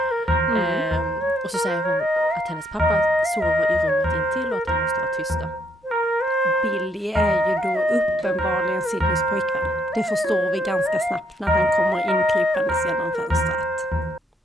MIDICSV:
0, 0, Header, 1, 3, 480
1, 0, Start_track
1, 0, Tempo, 625000
1, 217, Time_signature, 7, 2, 24, 8
1, 5496, Tempo, 614125
1, 10986, End_track
2, 0, Start_track
2, 0, Title_t, "Bansuri"
2, 0, Program_c, 0, 73
2, 0, Note_on_c, 0, 72, 79
2, 86, Note_on_c, 0, 70, 75
2, 97, Note_off_c, 0, 72, 0
2, 202, Note_off_c, 0, 70, 0
2, 207, Note_on_c, 0, 72, 78
2, 931, Note_on_c, 0, 73, 70
2, 943, Note_off_c, 0, 72, 0
2, 1047, Note_on_c, 0, 72, 67
2, 1058, Note_off_c, 0, 73, 0
2, 1169, Note_off_c, 0, 72, 0
2, 1174, Note_on_c, 0, 70, 73
2, 1291, Note_on_c, 0, 72, 69
2, 1303, Note_off_c, 0, 70, 0
2, 1411, Note_on_c, 0, 73, 71
2, 1423, Note_off_c, 0, 72, 0
2, 1535, Note_on_c, 0, 75, 73
2, 1547, Note_off_c, 0, 73, 0
2, 1778, Note_on_c, 0, 77, 74
2, 1789, Note_off_c, 0, 75, 0
2, 1901, Note_off_c, 0, 77, 0
2, 2145, Note_on_c, 0, 75, 88
2, 2498, Note_on_c, 0, 77, 82
2, 2509, Note_off_c, 0, 75, 0
2, 2617, Note_on_c, 0, 75, 83
2, 2628, Note_off_c, 0, 77, 0
2, 2980, Note_on_c, 0, 73, 76
2, 2992, Note_off_c, 0, 75, 0
2, 3103, Note_on_c, 0, 72, 78
2, 3114, Note_off_c, 0, 73, 0
2, 3466, Note_on_c, 0, 70, 76
2, 3478, Note_off_c, 0, 72, 0
2, 3580, Note_off_c, 0, 70, 0
2, 3585, Note_on_c, 0, 72, 69
2, 4271, Note_off_c, 0, 72, 0
2, 4483, Note_on_c, 0, 72, 51
2, 4540, Note_on_c, 0, 70, 80
2, 4552, Note_off_c, 0, 72, 0
2, 4771, Note_on_c, 0, 72, 96
2, 4782, Note_off_c, 0, 70, 0
2, 5252, Note_off_c, 0, 72, 0
2, 5484, Note_on_c, 0, 75, 80
2, 5821, Note_on_c, 0, 78, 65
2, 5832, Note_off_c, 0, 75, 0
2, 5853, Note_on_c, 0, 77, 84
2, 5865, Note_off_c, 0, 78, 0
2, 5964, Note_on_c, 0, 75, 84
2, 5976, Note_off_c, 0, 77, 0
2, 6334, Note_off_c, 0, 75, 0
2, 6338, Note_on_c, 0, 73, 73
2, 6460, Note_on_c, 0, 72, 75
2, 6471, Note_off_c, 0, 73, 0
2, 6825, Note_on_c, 0, 70, 66
2, 6837, Note_off_c, 0, 72, 0
2, 6943, Note_off_c, 0, 70, 0
2, 6948, Note_on_c, 0, 72, 78
2, 7667, Note_on_c, 0, 77, 73
2, 7679, Note_off_c, 0, 72, 0
2, 7785, Note_on_c, 0, 75, 68
2, 7797, Note_off_c, 0, 77, 0
2, 7909, Note_on_c, 0, 73, 69
2, 7920, Note_off_c, 0, 75, 0
2, 8149, Note_on_c, 0, 72, 69
2, 8161, Note_off_c, 0, 73, 0
2, 8276, Note_on_c, 0, 73, 69
2, 8288, Note_off_c, 0, 72, 0
2, 8397, Note_on_c, 0, 75, 73
2, 8409, Note_off_c, 0, 73, 0
2, 8514, Note_on_c, 0, 77, 71
2, 8525, Note_off_c, 0, 75, 0
2, 8630, Note_off_c, 0, 77, 0
2, 8867, Note_on_c, 0, 75, 85
2, 9226, Note_on_c, 0, 77, 77
2, 9238, Note_off_c, 0, 75, 0
2, 9348, Note_on_c, 0, 75, 79
2, 9360, Note_off_c, 0, 77, 0
2, 9708, Note_on_c, 0, 73, 72
2, 9720, Note_off_c, 0, 75, 0
2, 9819, Note_on_c, 0, 72, 77
2, 9830, Note_off_c, 0, 73, 0
2, 10176, Note_on_c, 0, 70, 70
2, 10188, Note_off_c, 0, 72, 0
2, 10297, Note_off_c, 0, 70, 0
2, 10301, Note_on_c, 0, 72, 68
2, 10983, Note_off_c, 0, 72, 0
2, 10986, End_track
3, 0, Start_track
3, 0, Title_t, "Tabla"
3, 215, Note_on_c, 9, 60, 89
3, 215, Note_on_c, 9, 64, 80
3, 291, Note_off_c, 9, 60, 0
3, 291, Note_off_c, 9, 64, 0
3, 699, Note_on_c, 9, 63, 66
3, 699, Note_on_c, 9, 64, 59
3, 776, Note_off_c, 9, 63, 0
3, 776, Note_off_c, 9, 64, 0
3, 1183, Note_on_c, 9, 60, 65
3, 1260, Note_off_c, 9, 60, 0
3, 1422, Note_on_c, 9, 60, 52
3, 1499, Note_off_c, 9, 60, 0
3, 1661, Note_on_c, 9, 63, 66
3, 1738, Note_off_c, 9, 63, 0
3, 1904, Note_on_c, 9, 60, 51
3, 1981, Note_off_c, 9, 60, 0
3, 2147, Note_on_c, 9, 60, 68
3, 2147, Note_on_c, 9, 64, 64
3, 2224, Note_off_c, 9, 60, 0
3, 2224, Note_off_c, 9, 64, 0
3, 2629, Note_on_c, 9, 60, 62
3, 2629, Note_on_c, 9, 64, 56
3, 2706, Note_off_c, 9, 60, 0
3, 2706, Note_off_c, 9, 64, 0
3, 2871, Note_on_c, 9, 64, 52
3, 2948, Note_off_c, 9, 64, 0
3, 3105, Note_on_c, 9, 60, 64
3, 3105, Note_on_c, 9, 64, 58
3, 3182, Note_off_c, 9, 60, 0
3, 3182, Note_off_c, 9, 64, 0
3, 3590, Note_on_c, 9, 60, 86
3, 3590, Note_on_c, 9, 64, 74
3, 3667, Note_off_c, 9, 60, 0
3, 3667, Note_off_c, 9, 64, 0
3, 4068, Note_on_c, 9, 63, 68
3, 4068, Note_on_c, 9, 64, 60
3, 4145, Note_off_c, 9, 63, 0
3, 4145, Note_off_c, 9, 64, 0
3, 4540, Note_on_c, 9, 60, 65
3, 4617, Note_off_c, 9, 60, 0
3, 5018, Note_on_c, 9, 63, 64
3, 5094, Note_off_c, 9, 63, 0
3, 5494, Note_on_c, 9, 60, 65
3, 5494, Note_on_c, 9, 64, 61
3, 5573, Note_off_c, 9, 60, 0
3, 5573, Note_off_c, 9, 64, 0
3, 5976, Note_on_c, 9, 62, 65
3, 6054, Note_off_c, 9, 62, 0
3, 6097, Note_on_c, 9, 62, 53
3, 6175, Note_off_c, 9, 62, 0
3, 6219, Note_on_c, 9, 37, 55
3, 6297, Note_off_c, 9, 37, 0
3, 6337, Note_on_c, 9, 62, 53
3, 6415, Note_off_c, 9, 62, 0
3, 6457, Note_on_c, 9, 60, 70
3, 6457, Note_on_c, 9, 64, 58
3, 6535, Note_off_c, 9, 60, 0
3, 6535, Note_off_c, 9, 64, 0
3, 6941, Note_on_c, 9, 60, 84
3, 6941, Note_on_c, 9, 64, 77
3, 7019, Note_off_c, 9, 60, 0
3, 7019, Note_off_c, 9, 64, 0
3, 7423, Note_on_c, 9, 63, 67
3, 7423, Note_on_c, 9, 64, 58
3, 7501, Note_off_c, 9, 63, 0
3, 7501, Note_off_c, 9, 64, 0
3, 7909, Note_on_c, 9, 62, 67
3, 7987, Note_off_c, 9, 62, 0
3, 8148, Note_on_c, 9, 62, 50
3, 8226, Note_off_c, 9, 62, 0
3, 8388, Note_on_c, 9, 63, 62
3, 8466, Note_off_c, 9, 63, 0
3, 8867, Note_on_c, 9, 60, 70
3, 8867, Note_on_c, 9, 64, 62
3, 8945, Note_off_c, 9, 60, 0
3, 8945, Note_off_c, 9, 64, 0
3, 9109, Note_on_c, 9, 62, 48
3, 9187, Note_off_c, 9, 62, 0
3, 9345, Note_on_c, 9, 60, 64
3, 9423, Note_off_c, 9, 60, 0
3, 9821, Note_on_c, 9, 60, 61
3, 9821, Note_on_c, 9, 64, 55
3, 9899, Note_off_c, 9, 60, 0
3, 9899, Note_off_c, 9, 64, 0
3, 10301, Note_on_c, 9, 60, 85
3, 10301, Note_on_c, 9, 64, 80
3, 10379, Note_off_c, 9, 60, 0
3, 10379, Note_off_c, 9, 64, 0
3, 10779, Note_on_c, 9, 63, 72
3, 10779, Note_on_c, 9, 64, 65
3, 10858, Note_off_c, 9, 63, 0
3, 10858, Note_off_c, 9, 64, 0
3, 10986, End_track
0, 0, End_of_file